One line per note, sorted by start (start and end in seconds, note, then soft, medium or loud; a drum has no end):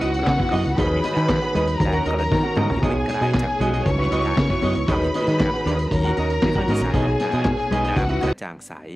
0.00 0.22 C#2 medium
0.00 0.75 C#3 medium
0.00 0.76 C#4 medium
0.00 0.76 D#4 medium
0.00 0.76 E4 medium
0.00 0.21 E4 medium
0.00 0.76 F#4 medium
0.00 0.77 F#4 medium
0.00 0.12 F#4 medium
0.00 0.77 B4 medium
0.00 0.11 B4 medium
0.00 0.11 D#5 medium
0.00 0.76 F#5 medium
0.00 closed hi-hat medium
0.00 muted conga soft
0.12 muted clean electric guitar stroke soft
0.12 closed hi-hat soft
0.25 0.37 C#3 medium
0.25 muted clean electric guitar stroke soft
0.25 kick medium
0.25 snare loud
0.25 clap medium
0.25 high conga medium
0.38 0.50 E4 medium
0.38 0.50 F#4 medium
0.38 0.51 B4 medium
0.38 0.52 E5 medium
0.38 kick medium
0.38 closed hi-hat soft
0.38 high conga soft
0.51 0.63 F#2 medium
0.51 0.72 E4 medium
0.51 0.64 F#4 medium
0.51 0.64 B4 medium
0.51 0.64 D#5 medium
0.51 open hi-hat medium
0.51 high conga medium
0.65 0.76 C#2 medium
0.65 muted clean electric guitar stroke medium
0.65 closed hi-hat soft
0.76 0.98 D#2 loud
0.76 1.77 D#3 medium
0.76 0.98 D#4 medium
0.76 1.78 D#4 medium
0.76 1.79 F#4 medium
0.76 0.98 G#4 medium
0.76 1.79 G#4 medium
0.76 0.99 B4 medium
0.76 1.79 B4 medium
0.76 0.85 C5 medium
0.76 0.99 D#5 medium
0.76 1.79 B5 medium
0.76 kick loud
0.76 closed hi-hat medium
0.76 muted conga soft
0.85 1.82 C#5 medium
1.03 1.16 D#4 medium
1.03 1.16 G#4 medium
1.03 1.15 B4 medium
1.03 1.15 D#5 medium
1.03 closed hi-hat medium
1.03 muted conga medium
1.16 1.37 D#3 medium
1.16 1.27 D#4 medium
1.16 1.28 G#4 medium
1.16 1.29 B4 medium
1.16 1.29 D#5 medium
1.16 closed hi-hat soft
1.29 muted clean electric guitar stroke soft
1.29 kick loud
1.29 snare loud
1.29 clap medium
1.29 high conga medium
1.42 1.53 D#4 soft
1.42 1.54 G#4 soft
1.42 1.54 B4 soft
1.42 1.56 F#5 medium
1.42 closed hi-hat soft
1.54 1.75 D#2 medium
1.54 1.75 D#4 medium
1.54 1.67 G#4 medium
1.54 1.67 B4 medium
1.54 1.67 D#5 medium
1.54 closed hi-hat medium
1.54 low conga medium
1.67 muted clean electric guitar stroke soft
1.67 closed hi-hat medium
1.78 2.01 D#2 medium
1.78 2.80 D#3 medium
1.78 2.80 D#4 medium
1.78 2.81 F#4 medium
1.78 2.81 A#4 medium
1.78 1.87 C5 medium
1.78 2.81 A#5 medium
1.78 muted clean electric guitar stroke soft
1.78 kick loud
1.78 closed hi-hat medium
1.87 2.83 C#5 medium
1.93 2.05 C#4 medium
1.93 2.05 F#4 medium
1.93 2.06 A#4 medium
1.93 2.07 F#5 medium
1.93 closed hi-hat soft
2.06 2.27 D#2 medium
2.06 2.22 C#4 medium
2.06 2.18 F#4 medium
2.06 2.18 A#4 medium
2.06 2.18 D#5 medium
2.06 closed hi-hat medium
2.06 muted conga soft
2.19 muted clean electric guitar stroke soft
2.19 closed hi-hat soft
2.31 2.42 D#3 medium
2.31 muted clean electric guitar stroke soft
2.31 kick loud
2.31 snare soft
2.31 high conga medium
2.43 2.56 C#4 medium
2.43 2.56 F#4 medium
2.43 2.56 A#4 medium
2.43 2.58 F#5 medium
2.43 high conga soft
2.57 2.67 G#2 medium
2.57 2.78 C#4 medium
2.57 2.70 F#4 medium
2.57 2.69 A#4 medium
2.57 2.69 D#5 medium
2.57 mid tom medium
2.57 high conga medium
2.70 2.80 A#1 medium
2.70 muted clean electric guitar stroke medium
2.70 floor tom medium
2.81 3.04 B1 loud
2.81 3.83 B2 medium
2.81 3.03 B3 medium
2.81 3.83 B3 medium
2.81 3.84 D#4 medium
2.81 2.96 F#4 medium
2.81 2.95 G#4 medium
2.81 3.84 G#4 medium
2.81 3.85 C#5 medium
2.81 2.94 D#5 medium
2.81 3.84 G#5 medium
2.81 kick loud
2.81 closed hi-hat medium
2.81 muted conga soft
2.96 muted clean electric guitar stroke soft
3.08 muted clean electric guitar stroke soft
3.08 closed hi-hat medium
3.08 muted conga medium
3.21 3.42 B2 medium
3.21 3.33 B3 medium
3.21 3.33 F#4 medium
3.21 3.34 G#4 medium
3.21 3.34 D#5 medium
3.21 closed hi-hat soft
3.34 muted clean electric guitar stroke soft
3.34 kick loud
3.34 snare loud
3.34 clap medium
3.34 high conga medium
3.47 muted clean electric guitar stroke soft
3.60 3.81 B1 medium
3.60 3.73 B3 medium
3.60 3.73 F#4 loud
3.60 3.73 G#4 medium
3.60 3.72 D#5 medium
3.60 closed hi-hat medium
3.60 low conga medium
3.73 3.85 B3 soft
3.73 3.84 F#4 medium
3.73 3.85 G#4 soft
3.73 3.85 D#5 medium
3.73 closed hi-hat medium
3.84 4.07 C#2 loud
3.84 4.86 C#3 medium
3.84 4.86 C#4 medium
3.84 4.86 D#4 medium
3.84 4.87 E4 medium
3.84 4.87 F#4 medium
3.84 4.87 B4 medium
3.84 4.86 C#5 medium
3.84 4.86 C#6 medium
3.84 muted clean electric guitar stroke soft
3.84 kick loud
3.84 closed hi-hat medium
3.98 4.10 E4 soft
3.98 4.11 F#4 medium
3.98 4.11 B4 medium
3.98 4.12 E5 medium
4.11 4.32 C#2 medium
4.11 4.32 E4 medium
4.11 4.24 F#4 medium
4.11 4.23 B4 medium
4.11 4.23 D#5 medium
4.11 closed hi-hat medium
4.11 muted conga soft
4.24 muted clean electric guitar stroke soft
4.24 closed hi-hat soft
4.37 4.48 C#3 medium
4.37 muted clean electric guitar stroke soft
4.37 kick medium
4.37 snare loud
4.37 clap medium
4.37 high conga medium
4.49 4.61 E4 soft
4.49 4.61 F#4 medium
4.49 4.62 B4 medium
4.49 4.63 E5 medium
4.49 kick medium
4.49 closed hi-hat soft
4.49 high conga soft
4.61 4.74 F#2 medium
4.61 4.83 E4 medium
4.61 4.75 F#4 medium
4.61 4.75 B4 medium
4.61 4.74 D#5 medium
4.61 open hi-hat medium
4.61 high conga medium
4.75 4.86 C#2 medium
4.75 muted clean electric guitar stroke soft
4.75 closed hi-hat soft
4.87 5.09 D#2 loud
4.87 5.88 D#3 medium
4.87 5.89 D#4 medium
4.87 5.09 D#4 medium
4.87 5.89 F#4 medium
4.87 5.09 G#4 medium
4.87 5.90 G#4 medium
4.87 5.89 B4 medium
4.87 5.09 B4 medium
4.87 5.90 C#5 medium
4.87 5.09 D#5 medium
4.87 5.89 B5 medium
4.87 kick loud
4.87 closed hi-hat medium
4.87 muted conga soft
5.01 closed hi-hat soft
5.14 5.28 D#4 medium
5.14 5.28 G#4 medium
5.14 5.27 B4 medium
5.14 5.27 D#5 medium
5.14 closed hi-hat medium
5.14 muted conga medium
5.27 5.48 D#3 medium
5.27 5.40 D#4 medium
5.27 5.40 G#4 medium
5.27 5.40 B4 medium
5.27 5.40 D#5 medium
5.27 closed hi-hat soft
5.40 muted clean electric guitar stroke soft
5.40 kick loud
5.40 snare loud
5.40 clap medium
5.40 high conga medium
5.54 5.65 D#4 soft
5.54 5.65 G#4 soft
5.54 5.65 B4 medium
5.54 5.67 F#5 medium
5.54 closed hi-hat soft
5.66 5.86 D#2 medium
5.66 5.87 D#4 medium
5.66 5.79 G#4 medium
5.66 5.78 B4 medium
5.66 5.78 D#5 medium
5.66 closed hi-hat medium
5.79 muted clean electric guitar stroke soft
5.79 closed hi-hat medium
5.89 6.12 D#2 medium
5.89 6.91 D#3 medium
5.89 6.91 D#4 medium
5.89 6.92 F#4 medium
5.89 6.92 A#4 medium
5.89 6.93 C#5 medium
5.89 6.92 A#5 medium
5.89 muted clean electric guitar stroke soft
5.89 kick loud
5.89 closed hi-hat medium
6.03 6.16 C#4 medium
6.03 6.17 F#4 medium
6.03 6.17 A#4 medium
6.03 6.18 F#5 medium
6.03 closed hi-hat soft
6.17 6.38 D#2 medium
6.17 6.33 C#4 medium
6.17 6.30 F#4 medium
6.17 6.30 A#4 medium
6.17 6.29 D#5 medium
6.17 closed hi-hat medium
6.17 muted conga soft
6.30 muted clean electric guitar stroke soft
6.30 closed hi-hat soft
6.42 6.53 D#3 medium
6.42 muted clean electric guitar stroke soft
6.42 kick loud
6.42 snare loud
6.42 clap medium
6.42 high conga medium
6.55 6.69 C#4 soft
6.55 6.69 F#4 medium
6.55 6.69 A#4 medium
6.55 6.70 F#5 medium
6.55 kick medium
6.55 high conga soft
6.68 6.79 G#2 medium
6.68 6.90 C#4 medium
6.68 6.83 F#4 medium
6.68 6.82 A#4 medium
6.68 6.82 D#5 medium
6.68 open hi-hat medium
6.68 high conga medium
6.81 6.91 A#1 medium
6.81 muted clean electric guitar stroke soft
6.81 closed hi-hat soft
6.92 7.15 B1 loud
6.92 7.94 B2 medium
6.92 7.94 B3 medium
6.92 7.95 D#4 medium
6.92 7.15 D#4 medium
6.92 7.94 G#4 medium
6.92 7.95 G#4 medium
6.92 7.07 G#4 medium
6.92 7.07 B4 medium
6.92 7.95 C#5 medium
6.92 7.06 D#5 medium
6.92 7.94 G#5 medium
6.92 kick loud
6.92 closed hi-hat medium
6.92 muted conga soft
7.07 muted clean electric guitar stroke soft
7.19 muted clean electric guitar stroke soft
7.19 snare soft
7.19 closed hi-hat medium
7.19 muted conga medium
7.32 7.53 B2 medium
7.32 7.45 D#4 medium
7.32 7.45 G#4 medium
7.32 7.45 B4 medium
7.32 7.46 D#5 medium
7.32 closed hi-hat soft
7.45 muted clean electric guitar stroke soft
7.45 kick loud
7.45 snare loud
7.45 clap medium
7.45 high conga medium
7.58 muted clean electric guitar stroke soft
7.58 closed hi-hat soft
7.71 7.92 B1 medium
7.71 7.85 D#4 medium
7.71 7.85 G#4 medium
7.71 7.84 B4 medium
7.71 7.84 D#5 medium
7.71 closed hi-hat medium
7.71 low conga medium
7.84 7.97 D#4 soft
7.84 7.98 G#4 medium
7.84 7.97 B4 soft
7.84 7.97 D#5 medium
7.84 closed hi-hat soft
7.95 8.17 C#2 loud
7.95 8.33 C#3 medium
7.95 8.33 C#4 medium
7.95 8.33 D#4 medium
7.95 8.33 E4 medium
7.95 8.33 F#4 medium
7.95 8.33 B4 medium
7.95 8.33 F#5 medium
7.95 muted clean electric guitar stroke soft
7.95 kick loud
7.95 closed hi-hat medium
8.08 8.20 E4 soft
8.08 8.21 F#4 medium
8.08 8.21 B4 medium
8.08 8.22 E5 medium
8.08 closed hi-hat soft
8.22 8.33 C#2 medium
8.22 8.33 E4 medium
8.22 8.33 F#4 medium
8.22 8.33 B4 medium
8.22 8.33 D#5 medium
8.22 closed hi-hat medium
8.22 muted conga medium